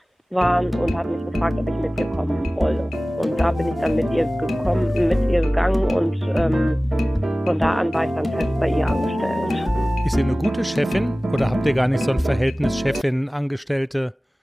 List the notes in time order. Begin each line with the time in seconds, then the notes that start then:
0.41 A#1 A3 C4 D4 F4, high conga, claves
0.57 high conga
0.72 A3 C4 D4 F4, high conga
0.88 F2, high conga, claves
1.03 A3 C4 D4 F4, high conga
1.19 high conga
1.34 A1 A3 C4 D4 F4, high conga, claves
1.51 high conga
1.66 G3 A#3 C#4 E4, high conga
1.83 high conga
1.97 G3 A#3 C#4 E4, high conga, claves
2.13 E2, high conga
2.29 G3 A#3 C#4 E4, high conga
2.45 E2, high conga, claves
2.60 D2 G3 A#3 C#4 E4, high conga
2.77 high conga
2.92 A2 A3 C4 E4 F4 D5, high conga, claves
3.08 high conga
3.23 A2 C5, high conga
3.31 A3 C4 E4 F4
3.39 D2, high conga, claves
3.55 E3 G5, high conga
3.70 A3 C4 E4 F4, high conga
3.76 D3 F5
3.86 A1 A2 D5, high conga, claves
4.02 A3 C4 E4 G4, high conga
4.07 C3 E5
4.18 C3 F5, high conga
4.33 high conga
4.41 B3 C4 D#4 G4
4.49 C3 D#5, high conga, claves
4.65 G#1, high conga
4.72 B3 C4 D#4 A4
4.81 A#2 D5, high conga
4.96 high conga, claves
5.11 G1 G#2 A#3 C4 F4 F#4 C5, high conga
5.28 high conga
5.43 A#3 D4 F4 A4, high conga, claves
5.58 high conga
5.74 high conga
5.82 A#3 D4 F4 A4
5.90 G2, high conga, claves
6.06 high conga
6.21 A#3 D4 F4 A#4, high conga
6.37 C2, high conga, claves
6.52 A#3 D4 F4 C5, high conga
6.68 high conga
6.84 high conga
6.91 A#3 D4 E4 A4
6.99 high conga, claves
7.15 G2, high conga
7.22 A#3 D4 E4 G4
7.31 high conga
7.46 high conga, claves
7.62 F2 A#3 D4 E4 A4 C5, high conga
7.78 F5, high conga
7.93 C3 A3 C4 E4 G4 F5, high conga, claves
8.09 high conga
8.23 C3 F5, high conga
8.28 A3 E5
8.33 C4 E4 G4
8.40 C2, high conga, claves
8.54 C3 F5, high conga
8.72 A3 C4 E4 G4, high conga
8.84 E2 F3 A5, high conga, claves
9.03 A3 C4 E4 A4, high conga
9.17 G3 A#5, high conga
9.35 high conga
9.42 G3 A#3 D4 F#4
9.48 E3 G5, high conga, claves
9.64 A1 F3 A5, high conga
9.74 G3 A#3 D4 F#4
9.82 high conga
9.97 high conga, claves
10.12 D2 G3 C4 C#4 F4, high conga
10.28 high conga
10.44 F3 A3 C4 E4, high conga, claves
10.61 high conga
10.76 high conga
10.83 F3 A3 C4 E4
10.91 A1, high conga, claves
11.07 high conga
11.23 F3 A3 C4 E4, high conga
11.38 A1, high conga, claves
11.54 F3 A3 C4 E4, high conga
11.70 high conga
11.86 high conga
11.93 G3 B3 C4 E4
12.01 high conga, claves
12.17 D2, high conga
12.24 G3 B3 C4 E4
12.33 high conga
12.48 high conga, claves
12.63 G1 F#3 A3 C4 E4, high conga
12.80 high conga
12.88 A2 C#5
12.94 B2 A3 B3 C#4 F#4 D5, high conga, claves, maracas